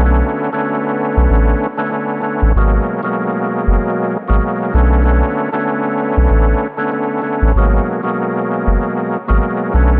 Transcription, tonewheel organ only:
X:1
M:4/4
L:1/16
Q:"Swing 16ths" 1/4=96
K:Blyd
V:1 name="Tonewheel organ"
[=D,=A,B,C]3 [D,A,B,C]6- [D,A,B,C] z [D,A,B,C] [D,A,B,C]2 [D,A,B,C]2 | [B,,F,G,A,]3 [B,,F,G,A,]6- [B,,F,G,A,] z [B,,F,G,A,]3 [=D,=A,B,C]2 | [=D,=A,B,C]3 [D,A,B,C]6- [D,A,B,C] z [D,A,B,C] [D,A,B,C]2 [D,A,B,C]2 | [B,,F,G,A,]3 [B,,F,G,A,]6- [B,,F,G,A,] z [B,,F,G,A,]3 [=D,=A,B,C]2 |]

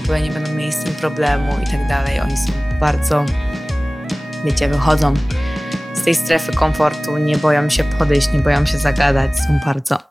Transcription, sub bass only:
X:1
M:4/4
L:1/8
Q:"Swing 16ths" 1/4=74
K:G#m
V:1 name="Sub bass" clef=bass
G,,, z2 G,,,2 G,,,2 C,, | G,,, z2 G,,,2 z3 | G,,, z2 G,,,2 G,,,2 C,, |]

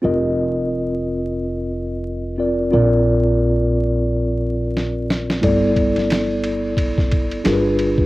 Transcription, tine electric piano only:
X:1
M:4/4
L:1/8
Q:"Swing 16ths" 1/4=89
K:Bbmix
V:1 name="Tine electric piano"
[CFBe]6- [CFBe] [CFBd] | [CFBd]8 | [=A,=B,=E=Ad]6 [DF_A_B=B]2 |]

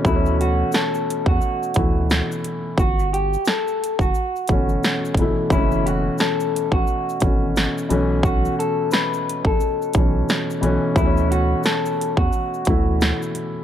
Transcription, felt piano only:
X:1
M:4/4
L:1/16
Q:"Swing 16ths" 1/4=88
K:D
V:1 name="Felt piano"
[B,,E,A,B,C]4- [B,,E,A,B,C] z4 z [B,,E,A,E]4- [B,,E,A,E] z | z8 z2 [B,,E,A,C]2 z2 [B,,E,A,E]2 | [B,,E,^G,A,C]4- [B,,E,G,A,C] z4 z [B,,E,A,C]4 [B,,E,A,C]2- | [B,,E,A,C]4 z6 [B,,E,A,C]2 z2 [B,,E,A,C]2 |
[B,,E,A,B,C]4- [B,,E,A,B,C] z4 z [B,,E,A,E]4- [B,,E,A,E] z |]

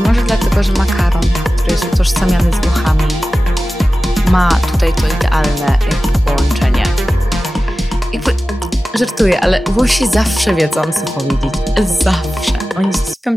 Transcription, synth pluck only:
X:1
M:4/4
L:1/16
Q:"Swing 16ths" 1/4=128
K:Cphr
V:1 name="Synth pluck" clef=bass
A, F, z2 E, z2 A, F, z2 E, z2 A, F, | z2 E, z2 A, F, z2 E, z2 A, F, z2 | E, z2 A, F, z2 E, z2 A, F, z2 E, z | z A, F, z2 E, z2 A, F, F, G, G, z F, E, |
z A, F, z2 E, z2 A, F, z2 E, z2 A, | F, z2 E, z2 A, F, z2 E, z2 A, F, z | z E, z2 A, F, z2 E, z2 A, F, z2 E, |]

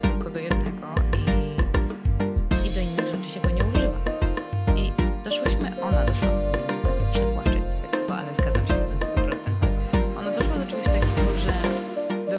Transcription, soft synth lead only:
X:1
M:4/4
L:1/16
Q:1/4=97
K:Gm
V:1 name="Soft synth lead"
z16 | z3 c z2 c z d z e z4 z | z2 d z2 c d z d3 z c z B z | z3 c z2 c z d z e z4 z |
z2 d z2 c d z B z2 c z d z d |]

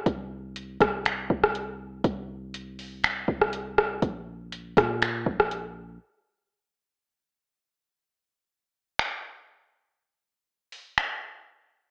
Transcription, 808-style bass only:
X:1
M:4/4
L:1/8
Q:1/4=121
K:Cdor
V:1 name="808-style bass" clef=bass
C,,3 C,,2 C,,3 | C,,4- C,, C,,3 | B,,,3 B,,2 B,,,3 | z8 |
z8 | z8 |]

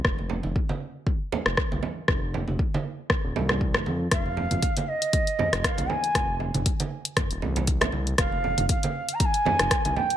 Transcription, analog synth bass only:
X:1
M:4/4
L:1/16
Q:"Swing 16ths" 1/4=118
K:Fm
V:1 name="Analog synth bass" clef=bass
F,,,3 F,,, z6 z F,,, z C,, z2 | F,,,3 F,,, z4 z E,,, C,,2 C,, F,,, F,,2 | F,,,3 F,,, z6 z F,,, z C,, z2 | F,,,3 F,,, z4 z E,,, C,,4 C,,2 |
F,,,3 F,,, z6 z F,,, z C,, z2 |]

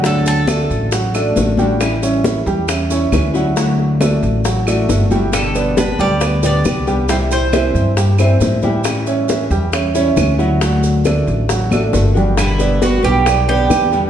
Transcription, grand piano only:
X:1
M:4/4
L:1/8
Q:1/4=136
K:G
V:1 name="Grand piano"
[F,Ff]2 [A,Ad]2 [F,Ff] [A,Ad]2 [G,Gg]- | [G,Gg] [^C^ce]2 [G,Gg] [Cce] [Cce]2 [F,Ff] | [F,Ff]2 [A,Ad]2 [F,Ff] [A,Ad]2 [G,Gg]- | [G,Gg] [B,Bd]2 [G,Gg] [B,Bd] [B,Bd]2 [G,Gg] |
[G,Gg]2 [Cce]2 [G,Gg] [Cce]2 [G,Gg]- | [G,Gg] [^C^ce]2 [G,Gg] [Cce] [Cce]2 [F,Ff] | [F,Ff]2 [A,Ad]2 [F,Ff] [A,Ad]2 [G,Gg] | z [B,Bd]2 [G,Gg] [B,Bd] [B,Bd]2 [G,Gg] |]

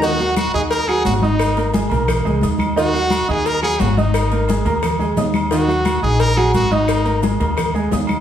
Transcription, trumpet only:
X:1
M:4/4
L:1/8
Q:1/4=175
K:Ebm
V:1 name="Trumpet"
G2 G A B A G E- | E2 z6 | G3 A B A G E- | E2 z6 |
G3 A B A G E- | E2 z6 |]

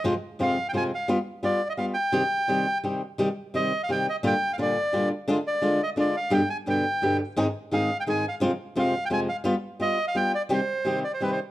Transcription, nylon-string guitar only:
X:1
M:3/4
L:1/16
Q:1/4=172
K:Cm
V:1 name="Nylon-string guitar" clef=bass
[F,,C,F,A,CF] z3 [F,,C,F,A,CF]2 z2 [F,,C,F,A,CF]2 z2 | [G,=B,F] z3 [G,B,F]2 z2 [G,B,F]2 z2 | [C,E,G,CG] z3 [C,E,G,CG]2 z2 [C,E,G,CG]2 z2 | [C,E,G,CG] z3 [C,E,G,CG]2 z2 [C,E,G,CG]2 z2 |
[B,,D,G,DF] z3 [B,,D,G,DF]2 z2 [B,,D,G,DF]2 z2 | [D,A,DF] z3 [D,A,DF]2 z2 [D,A,DF]2 z2 | [G,,=B,,D,G,=B,G] z3 [G,,B,,D,G,B,G]2 z2 [G,,B,,D,G,B,G]2 z2 | [A,,E,A,CEA] z3 [A,,E,A,CEA]2 z2 [A,,E,A,CEA]2 z2 |
[F,,C,F,A,CF] z3 [F,,C,F,A,CF]2 z2 [F,,C,F,A,CF]2 z2 | [G,=B,F] z3 [G,B,F]2 z2 [G,B,F]2 z2 | [C,E,G,CG] z3 [C,E,G,CG]2 z2 [C,E,G,CG]2 z2 |]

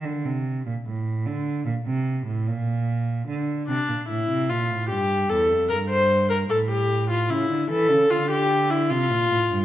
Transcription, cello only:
X:1
M:4/4
L:1/16
Q:1/4=75
K:Dphr
V:1 name="Cello" clef=bass
D, C,2 B,, A,,2 D,2 B,, C,2 A,, B,,4 | D,2 C, B,, A,, C, B,, A,, G,,2 =E,, F,, G,,4 | A,,4 ^C, D, =E, C, D,4 =C, B,, A,, G,, |]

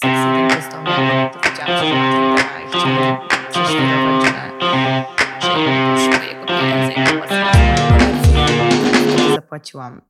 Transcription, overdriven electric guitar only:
X:1
M:4/4
L:1/16
Q:"Swing 16ths" 1/4=128
K:Bbmix
V:1 name="Overdriven electric guitar" clef=bass
C,4 z3 F, C, C, z4 F, E, | C,4 z3 F, C, C, z4 F, E, | C,4 z3 F, C, C, z4 F, E, | C,4 z3 F, C, C, z C, E, z G, G, |
B,,4 z3 D, B,, B,, z4 D, D, |]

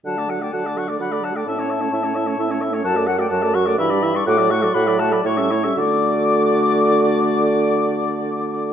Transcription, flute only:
X:1
M:3/4
L:1/16
Q:1/4=125
K:D
V:1 name="Flute"
a2 f g a2 c' d' b2 a g | a8- a2 z2 | a2 f g a2 c' d' b3 c' | d'2 c'2 b2 a b c'4 |
d'12- | d'12 |]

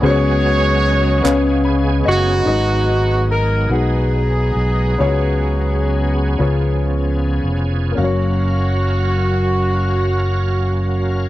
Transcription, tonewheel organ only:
X:1
M:6/8
L:1/8
Q:3/8=45
K:F#
V:1 name="Tonewheel organ"
z4 g c | z6 | z6 | z6 |]
V:2 name="Tonewheel organ"
[F,G,B,CG]3 [C,G,B,CG]3 | [F,A,B,DG]6 | [F,B,CG]3 [E,B,CG]3 | [F,CAe]6 |]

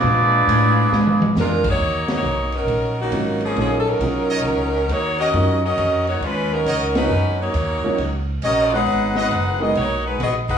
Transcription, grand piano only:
X:1
M:4/4
L:1/8
Q:"Swing" 1/4=136
K:Ebm
V:1 name="Grand piano"
z8 | z6 [G,DEFB] z | [G,DEFB] z [G,DEFA]3 z3 | [G,DEFB] z6 [G,DEFB] |
z3 [G,DEFB] z3 [A,CEGd]- | [A,CEGd]2 z [A,CEGB] z4 |]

